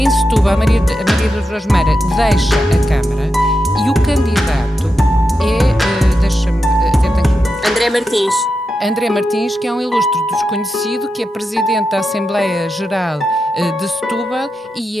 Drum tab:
HH |x--x--x-x-xx----|x--x--x-x-xx-x--|x--x--x-x-xx--x-|x--x--x-x-xx-x--|
CP |----------x-----|--------x-------|----------x-----|--------x-------|
SD |------r---------|------r---------|------r---------|------r---------|
BD |---o--o---------|o-----o---o-----|------o---------|o-----o---o-----|

HH |x--x--x-x-xx--x-|----------------|----------------|----------------|
CP |----------x-----|----------------|----------------|----------------|
SD |------r-------r-|----------------|----------------|----------------|
BD |---o--o---------|----------------|----------------|----------------|

HH |----------------|
CP |----------------|
SD |----------------|
BD |----------------|